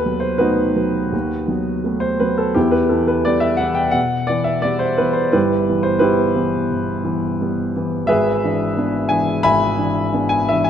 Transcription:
0.00 1.08 D#2 soft
0.00 0.23 B4 medium
0.06 0.38 F#3 soft
0.06 0.38 B3 soft
0.20 0.40 C5 medium
0.38 0.73 A3 soft
0.38 0.73 B3 soft
0.38 1.97 D#4 medium
0.38 1.97 F#4 medium
0.38 2.00 B4 medium
0.76 1.09 F#3 soft
0.76 1.08 B3 soft
1.12 2.51 D#2 soft
1.48 1.80 F#3 soft
1.48 1.81 B3 soft
1.84 2.16 A3 soft
1.84 2.17 B3 soft
2.00 2.19 C5 medium
2.20 2.53 F#3 soft
2.20 2.53 B3 soft
2.20 2.38 B4 medium
2.38 2.56 A4 medium
2.54 3.91 E2 soft
2.54 2.72 B3 medium
2.54 2.72 E4 medium
2.54 2.73 G4 medium
2.71 2.90 B4 medium
2.89 3.22 E3 soft
2.89 3.23 B3 soft
2.89 3.07 A4 medium
3.08 3.25 B4 medium
3.25 3.58 G3 soft
3.25 3.57 B3 soft
3.25 3.42 D5 medium
3.40 3.59 E5 medium
3.57 3.91 E3 soft
3.57 3.92 B3 soft
3.57 3.76 F#5 medium
3.75 3.94 G5 medium
3.91 4.51 B2 soft
3.91 4.28 F#5 medium
4.27 4.61 E3 soft
4.27 4.62 B3 soft
4.27 4.46 D5 medium
4.44 4.64 E5 medium
4.62 4.96 G3 soft
4.62 4.96 B3 soft
4.62 4.81 D5 medium
4.79 4.98 C5 medium
4.98 5.31 E3 soft
4.98 5.32 B3 soft
4.98 5.16 B4 medium
5.13 5.33 C5 medium
5.32 6.67 G1 medium
5.32 5.81 E4 medium
5.32 5.81 G4 medium
5.32 5.84 B4 medium
5.69 5.99 E3 soft
5.69 5.99 B3 soft
5.83 6.01 C5 medium
5.99 6.33 G3 soft
5.99 6.33 B3 soft
5.99 7.71 E4 medium
5.99 7.71 G4 medium
5.99 7.74 B4 medium
6.35 6.67 E3 soft
6.35 6.67 B3 soft
6.70 8.06 G1 soft
7.04 7.36 E3 soft
7.04 7.37 B3 soft
7.41 7.72 G3 soft
7.41 7.72 B3 soft
7.76 8.07 E3 soft
7.76 8.07 B3 soft
8.06 9.40 G#1 medium
8.06 9.08 G#4 medium
8.06 9.08 B4 medium
8.06 9.11 E5 medium
8.44 8.75 E3 soft
8.44 8.75 D4 soft
8.77 9.08 B3 soft
8.77 9.09 D4 soft
9.09 9.42 E3 soft
9.09 9.42 D4 soft
9.09 9.43 G#5 medium
9.43 10.70 G#1 medium
9.43 10.27 E5 medium
9.43 10.27 G#5 medium
9.43 10.31 B5 loud
9.78 10.10 E3 soft
9.78 10.11 D4 soft
10.13 10.45 B3 soft
10.13 10.45 D4 soft
10.29 10.48 G#5 medium
10.49 10.70 E3 soft
10.49 10.70 D4 soft
10.49 10.66 E5 medium
10.64 10.70 G#5 medium

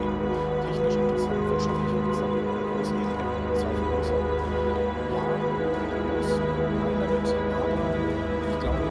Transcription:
0.00 8.89 G#1 medium
0.00 8.89 D#2 medium
0.00 8.89 G#3 medium
0.00 5.28 F#4 medium
0.00 8.89 B4 medium
1.31 8.89 G#4 medium
3.28 8.89 E4 medium
8.66 taiko medium

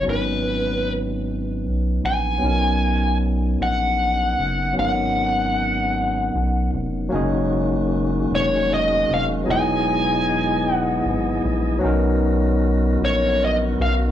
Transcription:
0.03 2.36 F#3 medium
0.03 2.36 B3 soft
0.03 2.37 C#4 medium
0.08 1.66 G#1 loud
0.08 2.38 D#4 soft
0.08 0.92 B4 medium
0.08 2.39 B4 medium
1.65 1.99 B1 medium
2.04 2.38 A#1 medium
2.04 3.17 G#5 medium
2.38 4.71 F#3 medium
2.38 4.72 B3 medium
2.38 4.73 C#4 medium
2.43 3.56 B1 loud
2.43 4.74 D#4 soft
2.43 4.74 A#4 medium
3.61 4.34 A#1 medium
3.61 4.74 F#5 loud
4.39 4.73 F#1 medium
4.73 7.06 F#3 medium
4.73 7.07 B3 medium
4.73 7.08 C#4 medium
4.78 6.30 G#1 loud
4.78 7.09 D#4 medium
4.78 7.09 A#4 medium
4.78 6.70 F#5 medium
6.35 6.70 B1 medium
6.74 7.08 F1 medium
7.09 9.45 D#3 medium
7.09 9.41 F#3 medium
7.09 11.78 G#3 medium
7.09 9.42 A#3 medium
7.09 9.45 A#3 medium
7.09 9.43 C#4 medium
7.09 9.45 C#4 medium
7.09 9.45 F#4 medium
7.13 8.26 F#1 loud
7.13 9.44 D#4 medium
7.13 9.45 G#4 medium
8.31 9.05 F1 loud
8.35 8.72 C#5 medium
8.74 9.11 D#5 medium
9.10 9.44 F1 loud
9.10 9.24 F5 loud
9.44 11.79 E3 medium
9.44 11.77 F#3 medium
9.44 14.11 B3 medium
9.44 11.78 B3 medium
9.44 11.79 D#4 medium
9.44 11.79 G#4 medium
9.44 11.79 D#5 medium
9.49 11.01 E1 loud
9.49 11.79 E4 medium
9.49 11.81 G#4 medium
9.49 10.75 G#5 loud
10.75 11.41 F#5 loud
11.06 11.40 G#1 medium
11.45 11.79 A#1 medium
11.79 14.11 D#3 medium
11.79 14.11 F#3 medium
11.79 14.11 B3 medium
11.79 14.11 C#4 medium
11.79 14.11 F#4 medium
11.79 14.11 A#4 medium
11.84 12.96 B1 loud
11.84 14.11 D#4 medium
11.84 14.11 A#4 medium
13.01 13.75 A#1 medium
13.01 13.43 C#5 loud
13.45 13.55 D#5 medium
13.80 14.11 B1 loud
13.80 13.92 F5 medium

